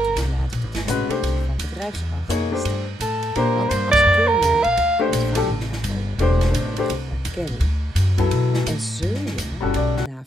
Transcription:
Already playing: upright bass G1, soprano saxophone A#4
0.16 upright bass C2, snare, hi-hat pedal, ride
0.39 kick
0.52 upright bass A#1, ride
0.63 upright bass A1
0.75 upright bass G1, snare, ride
0.87 upright bass A1, upright piano G#3 C#4 F#4 B4, hi-hat pedal, ride
1.09 upright piano A3 D4 G4 C5, muted upright bass stroke, ride
1.23 upright bass C2, ride
1.58 upright bass D2, hi-hat pedal, ride
1.82 ride
1.93 upright bass E2, ride
2.28 upright bass F2, upright piano A#3 D#4 G#4 C#5, hi-hat pedal, ride
2.52 upright piano A3 D4 G4 C5
2.65 upright bass G2, ride
3.00 upright bass A2, soprano saxophone A4, hi-hat pedal, ride
3.23 ride
3.35 upright bass A#2, upright piano A#3 D4 G4 C5, soprano saxophone A#4, ride
3.69 upright bass G2, soprano saxophone C5, hi-hat pedal, ride
3.91 soprano saxophone D5, kick, ride
4.06 upright bass F2
4.28 soprano saxophone A#4
4.41 upright bass E2, hi-hat pedal, ride
4.53 upright bass D2
4.63 upright bass A#1, soprano saxophone F5, ride
4.77 upright bass D2, ride
4.99 upright piano A3 D4 G4 C5
5.12 upright bass A#1, hi-hat pedal, ride
5.35 upright piano A3 D4 G4 A4, ride
5.48 upright bass A1
5.60 snare
5.72 snare
5.83 upright bass G1, hi-hat pedal, ride
6.18 upright bass E1, upright piano A3 D4 G4 C5, ride
6.41 snare, ride
6.54 upright bass A1, hi-hat pedal, ride
6.76 upright piano A3 D4 G4 C5, ride
6.89 upright bass C2, ride
7.12 kick
7.25 upright bass E2, hi-hat pedal, ride
7.37 upright bass C2
7.47 upright bass A1, ride
7.60 upright bass D2, ride
7.95 upright bass F#2, hi-hat pedal, ride
8.18 upright piano F#3 B3 E4 A4, kick, ride
8.31 upright bass B2, ride
8.54 snare
8.66 upright bass A2, hi-hat pedal, ride
9.02 upright bass G2, ride
9.14 snare
9.26 snare
9.38 upright bass D2, hi-hat pedal, ride
9.51 upright bass B1
9.60 upright bass G1, upright piano G3 C#4 F#4 A4
9.74 upright bass B1, upright piano D5, ride
9.97 upright piano F#4, snare

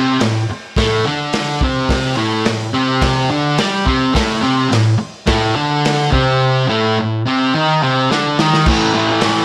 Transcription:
Already playing: distorted electric guitar C3 C4
0.20 distorted electric guitar A2, snare, open hi-hat
0.50 muted distorted electric guitar stroke
0.76 distorted electric guitar A2 A3, kick, snare, open hi-hat
1.06 distorted electric guitar D3 D4
1.33 snare, open hi-hat
1.61 distorted electric guitar C3 C4, kick
1.89 kick, snare, open hi-hat
2.17 distorted electric guitar A2 A3
2.45 distorted electric guitar A2, snare, open hi-hat
2.73 distorted electric guitar C3 C4
3.01 kick, snare, open hi-hat
3.30 distorted electric guitar D3 D4
3.58 distorted electric guitar G3 G4, snare, open hi-hat
3.85 distorted electric guitar C3 C4, kick
4.14 distorted electric guitar A2 A3, kick, snare, open hi-hat
4.42 distorted electric guitar C3 C4
4.70 distorted electric guitar A2, snare, open hi-hat
4.98 muted distorted electric guitar stroke
5.27 distorted electric guitar A2 A3, kick, snare, open hi-hat
5.56 distorted electric guitar D3 D4
5.85 snare, open hi-hat
6.12 distorted electric guitar C3 C4, kick
6.68 distorted electric guitar A2 A3
6.99 distorted electric guitar A2
7.26 distorted electric guitar C3 C4
7.54 distorted electric guitar D#3 D#4
7.83 distorted electric guitar C3 C4
8.10 distorted electric guitar D3 D4, snare
8.39 distorted electric guitar D#3 D#4, snare
8.54 snare
8.66 distorted electric guitar A2 E3, kick, crash
8.71 distorted electric guitar A3
8.94 distorted electric guitar A2 E3 A3
9.08 distorted electric guitar A3
9.12 distorted electric guitar E3
9.21 distorted electric guitar A2 E3, snare, open hi-hat
9.25 distorted electric guitar A3

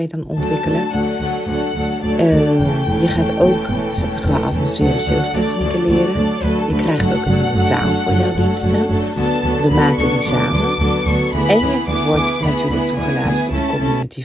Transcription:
0.37 cello section D2, double bass section D2, viola section F#3 A3, violin section D4 A4 A5
0.64 double bass section D2, cello section D2, viola section F#3 A3, violin section D4 A4
0.92 cello section D2, double bass section D2, viola section F#3 A3, violin section D4 A4 F#5
1.20 cello section D2, double bass section D2, viola section F#3 A3, violin section D4 A4
1.48 cello section D2, double bass section D2, viola section F#3 A3, violin section D4 A4 F#5
1.75 cello section D2, double bass section D2, viola section F#3 A3, violin section D4 A4
2.03 cello section D2, double bass section D2, viola section F#3 A3, violin section D4 A4 D5
2.18 violin section C#5
2.30 double bass section D2, cello section D2, viola section F#3 A3, violin section D5
2.34 violin section D4 A4
2.58 double bass section E1, cello section E2, viola section E3 A3, violin section G5
2.64 violin section C#4 A4
2.88 double bass section E1, cello section E2, viola section E3 A3, violin section C#4 A4
3.15 double bass section E1, cello section E2, viola section E3 A3, violin section C#4 A4
3.42 double bass section E1, cello section E2, viola section E3 A3, violin section C#4 A4
3.69 double bass section E1, cello section E2, viola section E3 A3, violin section C#4 A4
3.97 double bass section E1, cello section E2, viola section E3 A3, violin section C#4 A4
4.25 double bass section E1, cello section E2, viola section E3 A3, violin section C#4 A4
4.52 double bass section E1, cello section E2, viola section E3 A3, violin section C#4 A4
4.79 cello section D2, double bass section D2, viola section F#3 A3, violin section D4 A4 F#5
5.06 double bass section D2, cello section D2, viola section F#3 A3, violin section D4 A4
5.33 double bass section D2, cello section D2, viola section F#3 A3, violin section D4 A4 D5
5.60 double bass section D2, cello section D2, viola section F#3 A3, violin section D4 A4
5.88 double bass section D2, cello section D2, viola section F#3 A3, violin section D4 A4 D5
6.15 double bass section D2, cello section D2, viola section F#3 A3, violin section D4 A4
6.42 double bass section D2, cello section D2, viola section F#3 A3, violin section D4 A4 B4
6.58 violin section A4
6.70 double bass section D2, cello section D2, viola section F#3 A3, violin section D4 A4 B4
6.98 double bass section F#1, cello section F#2, viola section F#3 A3, violin section D4 A4 F#5
7.27 double bass section F#1, cello section F#2, viola section F#3 A3, violin section D4 A4
7.53 double bass section F#1, cello section F#2, viola section F#3 A3, violin section D4 A4
7.80 double bass section F#1, cello section F#2, viola section F#3 A3, violin section D4 A4
8.08 double bass section F#1, cello section F#2, viola section F#3 A3, violin section D4 A4
8.36 double bass section F#1, cello section F#2, viola section F#3 A3, violin section D4 A4
8.63 double bass section F#1, cello section F#2, viola section F#3 A3, violin section D4 A4
8.88 double bass section F#1, cello section F#2, viola section F#3 A3, violin section D4 A4
9.15 double bass section D2, cello section D3, viola section F#3 B3, violin section D4 A4 A5
9.43 double bass section D2, cello section D3, viola section F#3 B3, violin section D4 A4
9.71 double bass section D2, cello section D3, viola section F#3 B3, violin section D4 A4 B5
9.97 double bass section D2, cello section D3, viola section F#3 B3, violin section D4 A4 C#6
10.24 double bass section D2, cello section D3, viola section F#3 B3, violin section D4 A4 D6
10.52 double bass section D2, cello section D3, viola section F#3 B3, violin section D4 A4
10.79 double bass section D2, cello section D3, viola section F#3 B3, violin section D4 A4
11.04 double bass section D2, cello section D3, viola section B3, violin section D4 A4 C#6
11.09 viola section F#3
11.32 double bass section D2, cello section D3, viola section E3 B3, violin section E4 G#4 B5
11.61 double bass section D2, cello section D3, viola section E3 B3, violin section E4 G#4
11.87 double bass section D2, cello section D3, viola section E3 B3, violin section E4 G#4 D6
12.14 double bass section D2, cello section D3, viola section E3 B3, violin section E4 G#4
12.42 double bass section D2, cello section D3, viola section E3 B3, violin section E4 G#4 B5
12.70 double bass section D2, cello section D3, viola section E3 B3, violin section E4 G#4
12.96 double bass section D2, cello section D3, viola section E3 B3, violin section E4 G#4 G#5
13.24 double bass section D2, cello section D3, viola section E3 B3, violin section E4 G#4
13.52 double bass section C#2, cello section C#3, viola section A3 C#4, violin section E4 A4 A5
13.79 double bass section C#2, cello section C#3, viola section A3 C#4, violin section E4 A4

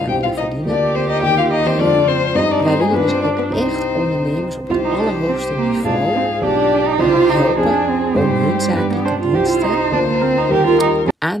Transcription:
Already playing: grand piano G2 G3 D4 D5
0.07 grand piano C2 G3 D#4 C5, cello G4, violin G5
0.23 cello F4, violin F5
0.37 cello D#4, violin D#5
0.65 grand piano D2 A#3 F4 A#4, cello D4, viola G4, violin D5
0.95 cello C4, violin C5
1.10 cello D#4, violin D#5
1.22 grand piano D#2 A#3 D#4 A#4, cello G4, violin G5
1.38 cello F4, violin F5
1.51 cello D#4, violin D#5
1.66 cello C4, violin C5
1.77 grand piano F2 G#3 C4 F4, cello D4, viola F4, violin D5
2.08 cello C4, violin C5
2.35 grand piano G2 G3 C4 D#4, viola D#4, cello D#4, violin D#5
2.51 cello D4, violin D5
2.65 cello C4, violin C5
2.80 cello G#3, violin G#4
2.92 grand piano G2 G3 D4 F4, cello B3, viola D4, violin B4
3.08 cello C4, violin C5
3.22 cello D4, violin D5
3.37 cello B3, violin B4
3.50 grand piano C2 G3 C4 D#4, cello C4, viola D#4, violin C5
4.69 grand piano C2 G3 C4 D#4, cello F4, viola G4, violin C5
4.85 cello D#4
4.99 cello D4
5.28 cello C4, viola G4
5.58 cello A#3
5.84 grand piano G#2 G#3 F4 G#4, cello D4, viola G#4, violin F5
6.15 cello C4
6.41 grand piano B1 D4 F4 G4, cello D4, viola G4, violin D5
6.86 cello D#4
6.99 grand piano C2 C4 D#4 G4, cello F4, viola G4, violin C5
7.30 cello D#4
7.57 grand piano F2 C4 F4 G#4, cello D4, violin G#4, viola G#4
7.88 cello C4
8.15 grand piano G2 C4 D#4 G4, cello G3, violin G4, viola C5
8.73 grand piano G2 B3 D4 G4, viola B4
8.91 cello B3
9.05 cello D4, viola C5
9.20 cello F4
9.33 grand piano C2 C4 D#4 G4, cello G4, violin C5
9.49 cello F4
9.64 cello D#4, viola C5
9.91 grand piano D2 A#3 F4 A#4, cello D4
10.08 cello A#3
10.22 cello C4, viola A#4
10.37 cello D#4
10.49 grand piano D#2 G3 G4 A#4, cello G4, violin A#4
10.66 cello F4
10.79 cello D#4, viola G4
11.06 grand piano F2 C4 F4 G#4

